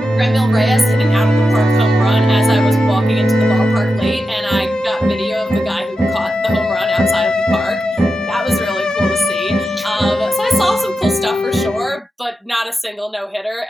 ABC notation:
X:1
M:4/4
L:1/8
Q:1/4=60
K:Ador
V:1 name="Cello"
c B3 A2 B2 | [K:C] c4 e4 | d4 c2 G2 |]
V:2 name="Cello"
C2 E F E D C2 | [K:C] C C C C C C C C | C C C C C C C C |]
V:3 name="Cello" clef=bass
A,2 D2 C2 A,2 | [K:C] G, G, G, G, G, G, G, G, | G, G, G, G, G, G, G, G, |]
V:4 name="Cello" clef=bass
A,,8 | [K:C] E,, E,, E,, E,, E,, E,, E,, E,, | E,, E,, E,, E,, E,, E,, E,, E,, |]